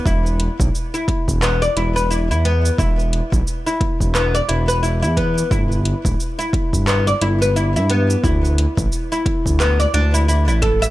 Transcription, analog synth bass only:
X:1
M:4/4
L:1/16
Q:"Swing 16ths" 1/4=88
K:Em
V:1 name="Analog synth bass" clef=bass
E,,,2 z B,,, z3 E,,,2 z E,,,3 E,,2 z | E,,,2 z B,,, z3 E,,,2 z E,,,3 E,,2 z | G,,,2 z D,,, z3 G,,,2 z G,,,3 G,,2 z | D,,2 z A,,, z3 D,,2 z D,,3 A,,,2 z |]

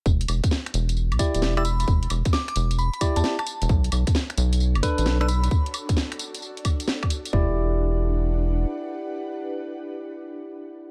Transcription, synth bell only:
X:1
M:4/4
L:1/16
Q:"Swing 16ths" 1/4=132
K:Edor
V:1 name="Synth bell"
z12 z e' b b | z4 d' d' z2 b b z a a a3 | z12 z e' b b | z16 |
z16 | z16 |]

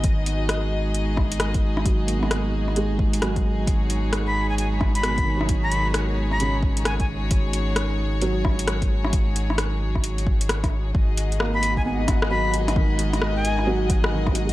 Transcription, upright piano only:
X:1
M:4/4
L:1/16
Q:"Swing 16ths" 1/4=132
K:G#m
V:1 name="Upright piano" clef=bass
B,6- B, z8 z | F, A, B,6 G,4 F,4- | F,6- F, z4 z B,, D, F,2- | F,8 C,8- |
C,3 z4 z F,8- | F,3 z12 z | z4 A,4 B,4 F,4 | D,8 F,4 D, F, G,2 |]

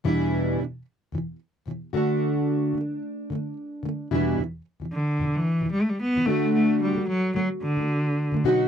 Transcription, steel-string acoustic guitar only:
X:1
M:4/4
L:1/16
Q:"Swing 16ths" 1/4=111
K:Em
V:1 name="Steel-string acoustic guitar" clef=bass
[E,,B,,E,G,DE]4 [E,,B,,E,]2 z2 [E,,B,,E,]2 z2 [E,,B,,E,]2 [D,A,DF]2- | [D,A,DF]4 [D,A,]2 z2 [D,A,]2 z2 [D,A,]2 [E,,B,,E,G,DE]2 | [E,,B,,E,]2 z [E,,B,,E,]2 z [E,,B,,E,]2 z [E,,B,,E,]2 z2 [E,,B,,E,] [D,A,DF]2- | [D,A,DF]3 [D,A,]2 z [D,A,]2 z [D,A,]2 z2 [D,A,] [B,,F,B,^DF]2 |]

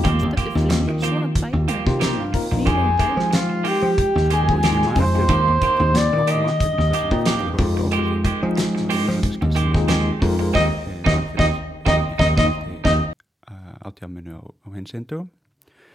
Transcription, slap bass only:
X:1
M:4/4
L:1/16
Q:"Swing 16ths" 1/4=91
K:Fdor
V:1 name="Slap bass" clef=bass
E,, E,, z E,, E,, E,4 E,, z C,2 G,, z B,,, | F,,2 z F,4 F, z E,,4- E,, F,,2 | E,, E,, z E,, E,, E,4 E,, z B,,2 =E,, F,,2- | F,,3 F,4 F, z E,,4- E,, F,,2 |
E,, z2 E,, z E,, z2 E,, z E,, E,, z2 E,, z |]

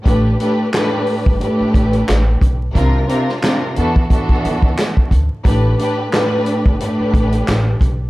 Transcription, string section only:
X:1
M:4/4
L:1/8
Q:"Swing 16ths" 1/4=89
K:Am
V:1 name="String section"
[A,,A,DGB] [A,,A,DGB] [A,,A,DGB]2 [A,,A,DGB]3 z | [C,CDF_B] [C,CDFB] [C,CDFB] [E,=B,D^FA] [E,B,DFA]3 z | [A,,A,DGB] [A,,A,DGB] [A,,A,DGB]2 [A,,A,DGB]3 z |]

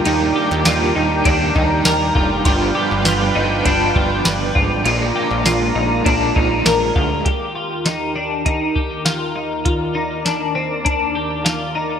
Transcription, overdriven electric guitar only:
X:1
M:4/4
L:1/8
Q:1/4=100
K:Eb
V:1 name="Overdriven electric guitar" clef=bass
[E,G,B,D]2 [E,G,B,D]2 [E,G,B,D]4 | [G,,D,F,=B,D]3 [F,B,D] [G,,D,F,B,D]4 | [B,,F,A,D]4 [B,,F,A,D]4 | z8 |
z8 |]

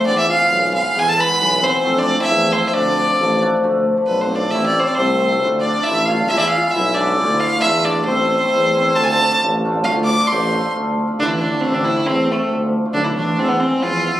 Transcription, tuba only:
X:1
M:2/4
L:1/8
Q:1/4=135
K:none
V:1 name="Tuba" clef=bass
E,,2 B,,,2 | E,,2 B,,,2 | F,,2 E,,2 | D,,2 A,,,2 |
D,,2 B,,,2 | A,,,2 C,,2 | D,,2 A,,,2 | E,,2 B,,,2 |
D,,2 E,,2 | A,,,2 E,,2 | D,,2 A,,,2 | D,,2 A,,,2 |
D,,2 A,,,2 | A,,,2 E,,2 | D,,2 B,,,2 | E,,2 E,,2 |]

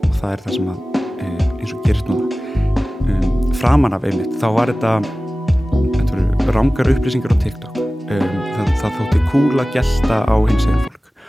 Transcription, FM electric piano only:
X:1
M:4/4
L:1/16
Q:"Swing 16ths" 1/4=66
K:E
V:1 name="FM electric piano"
z2 [B,^B,EF]6- [=B,^B,EF] [=B,^B,EF]4- [=B,^B,EF] [=B,^B,EF] z | z2 [B,DEF]6- [B,DEF] [B,DEF]4- [B,DEF] [B,DEF] z | z2 [B,DFB]6- [B,DFB] [B,DFG]4- [B,DFG] [B,CEF] z |]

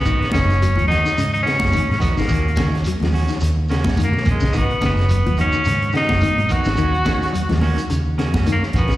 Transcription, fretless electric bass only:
X:1
M:4/4
L:1/16
Q:"Swing 16ths" 1/4=107
K:G#dor
V:1 name="Fretless electric bass" clef=bass
G,,, z F,,,3 D,,2 z G,,2 z F,,, z G,, z G,,, | D,,2 D,2 z D,,2 z D,,3 F,,2 z A,,, z | G,,, z F,,,3 D,,2 z G,,2 z F,,, z G,, z G,,, | D,,2 D,2 z D,,2 z D,,3 F,,2 z A,,, z |]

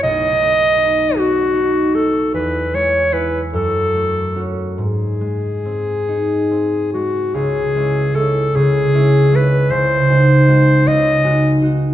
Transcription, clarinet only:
X:1
M:6/8
L:1/8
Q:3/8=50
K:C#m
V:1 name="Clarinet"
d3 F2 A | B c B A2 z | G4- G F | G2 A G2 B |
^B3 d2 z |]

